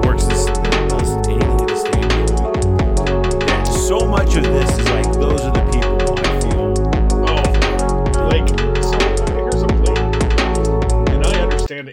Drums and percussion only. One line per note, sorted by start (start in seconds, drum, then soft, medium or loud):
0.03 kick loud
0.21 closed hi-hat medium
0.30 struck metal medium
0.47 struck metal soft
0.55 closed hi-hat medium
0.65 struck metal medium
0.72 snare loud
0.90 closed hi-hat medium
0.99 kick medium
0.99 closed hi-hat soft
1.24 closed hi-hat medium
1.41 kick loud
1.59 closed hi-hat medium
1.68 struck metal medium
1.85 struck metal soft
1.93 kick loud
1.93 closed hi-hat medium
2.02 struck metal medium
2.10 snare loud
2.28 closed hi-hat medium
2.37 closed hi-hat soft
2.54 kick medium
2.62 closed hi-hat medium
2.79 kick loud
2.97 closed hi-hat medium
3.07 struck metal medium
3.24 struck metal soft
3.31 closed hi-hat medium
3.41 struck metal medium
3.48 snare loud
3.65 closed hi-hat medium
3.75 kick medium
3.75 closed hi-hat soft
4.00 closed hi-hat medium
4.17 kick loud
4.34 closed hi-hat medium
4.44 struck metal medium
4.62 struck metal medium
4.69 kick loud
4.69 closed hi-hat medium
4.79 struck metal medium
4.86 snare loud
5.04 closed hi-hat medium
5.13 closed hi-hat soft
5.30 kick medium
5.38 closed hi-hat medium
5.55 kick loud
5.72 closed hi-hat medium
5.82 struck metal medium
6.00 struck metal medium
6.07 closed hi-hat medium
6.17 struck metal medium
6.24 snare loud
6.41 closed hi-hat medium
6.51 kick medium
6.51 closed hi-hat soft
6.76 closed hi-hat medium
6.93 kick loud
7.10 closed hi-hat medium
7.27 struck metal medium
7.37 struck metal medium
7.45 kick loud
7.45 closed hi-hat medium
7.54 struck metal medium
7.62 snare loud
7.79 closed hi-hat medium
7.89 closed hi-hat soft
8.06 kick medium
8.14 closed hi-hat medium
8.31 kick loud
8.48 closed hi-hat medium
8.58 struck metal medium
8.75 struck metal medium
8.83 closed hi-hat medium
8.93 struck metal medium
9.00 snare loud
9.17 closed hi-hat medium
9.27 kick medium
9.27 closed hi-hat soft
9.52 closed hi-hat medium
9.69 kick loud
9.86 closed hi-hat medium
9.96 struck metal medium
10.13 struck metal medium
10.21 kick loud
10.21 closed hi-hat medium
10.30 struck metal medium
10.38 snare loud
10.55 closed hi-hat medium
10.65 closed hi-hat soft
10.82 kick medium
10.90 closed hi-hat medium
11.07 kick loud
11.24 closed hi-hat medium
11.27 closed hi-hat medium
11.30 closed hi-hat medium
11.30 struck metal medium
11.51 struck metal soft
11.59 closed hi-hat medium